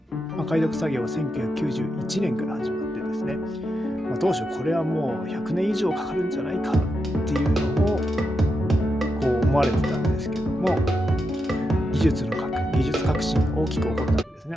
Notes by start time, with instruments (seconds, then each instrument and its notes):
0.11 grand piano D3
0.32 grand piano F#3
0.53 grand piano A3
0.73 grand piano D4
0.94 grand piano F#4
1.15 grand piano D4
1.35 grand piano A3
1.57 grand piano F#3
1.77 grand piano D3
1.98 grand piano F#3
2.18 grand piano A3
2.39 grand piano D4
2.59 grand piano F#4
2.81 grand piano D4
3.01 grand piano A3
3.21 grand piano F#3
3.42 grand piano F#3
3.63 grand piano A3
3.84 grand piano C#4
4.05 grand piano F#4
4.25 grand piano F#5
4.46 grand piano F#4
4.67 grand piano C#4
4.88 grand piano A3
5.08 grand piano F#3
5.29 grand piano A3
5.50 grand piano C#4
5.70 grand piano F#4
5.91 grand piano F#5
6.11 grand piano F#4
6.32 grand piano C#4
6.53 grand piano A3
6.73 808-style bass D2, grand piano D3, kick, closed hi-hat
6.94 grand piano F#3
7.04 808-style bass C#2, closed hi-hat
7.15 808-style bass D2, grand piano A3
7.35 grand piano D4, cross-stick, closed hi-hat
7.46 808-style bass D2, kick
7.56 grand piano F#4, snare, closed hi-hat
7.67 808-style bass D3
7.77 808-style bass D2, grand piano D4, kick
7.87 closed hi-hat
7.98 grand piano A3, closed hi-hat
8.03 closed hi-hat
8.08 closed hi-hat
8.13 closed hi-hat
8.18 808-style bass D2, grand piano F#3, cross-stick, closed hi-hat
8.39 808-style bass D2, grand piano D3, kick, closed hi-hat
8.60 808-style bass A2, grand piano F#3
8.70 808-style bass D2, kick, closed hi-hat
8.80 grand piano A3
9.01 grand piano D4, cross-stick, closed hi-hat
9.22 grand piano F#4, closed hi-hat
9.43 808-style bass D2, grand piano D4, kick
9.63 grand piano A3, snare, closed hi-hat
9.74 808-style bass D3, kick
9.84 grand piano F#3, cross-stick, open hi-hat
9.94 closed hi-hat
10.05 808-style bass F#1, grand piano F#3, kick, closed hi-hat
10.26 grand piano A3
10.36 closed hi-hat
10.46 808-style bass F#1, grand piano C#4
10.67 808-style bass A2, grand piano F#4, cross-stick, closed hi-hat
10.77 808-style bass F#2, kick
10.87 grand piano F#5, snare, closed hi-hat
11.08 808-style bass A1, grand piano F#4, kick
11.18 closed hi-hat
11.29 grand piano C#4, closed hi-hat
11.34 closed hi-hat
11.39 closed hi-hat
11.44 closed hi-hat
11.49 808-style bass F#1, grand piano A3, cross-stick, closed hi-hat
11.70 808-style bass F#1, grand piano F#3, kick
11.91 808-style bass F#2, grand piano A3
12.01 808-style bass F#1, kick
12.12 grand piano C#4
12.32 grand piano F#4, cross-stick
12.53 808-style bass F#2, grand piano F#5
12.63 808-style bass F#1
12.73 808-style bass F#1, grand piano F#4, kick
12.94 808-style bass G#1, grand piano C#4, snare
13.04 808-style bass A1, kick
13.15 grand piano A3, cross-stick
13.36 808-style bass D2, grand piano D3, kick, closed hi-hat
13.41 closed hi-hat
13.56 grand piano F#3
13.67 808-style bass C#2, closed hi-hat
13.77 808-style bass D2, grand piano A3
13.97 grand piano D4, cross-stick, closed hi-hat
14.08 808-style bass D2, kick
14.18 grand piano F#4, snare, closed hi-hat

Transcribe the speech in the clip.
まあ、解読作業は1991年から始まってですね、まあ、当初これはもう100年以上かかるんじゃないか っていうのをこう思われてたんですけども、技術の革技術革新が大きく起こったわけですね。